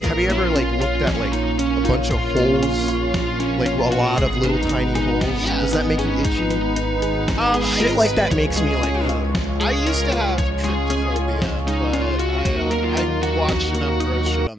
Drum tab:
HH |xxxxxxxx|xxxxxxxx|xxxxxxxx|xxxxxxxx|
SD |----o---|----o---|---oo---|----o---|
BD |o---o---|o---o---|o---o---|o---o---|

HH |xxxxxxxx|xxxxxxxx|xxxxxxxx|
SD |----o---|----o---|---oo---|
BD |o---o---|o---o---|o---o---|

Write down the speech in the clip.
Have you ever like looked at like a bunch of holes, like a lot of little tiny holes? Yeah. Does that make you itchy? Um, Shit used- like that makes me like, ugh, god. I like- used to have trypophobia, but I um I watched enough gross shit on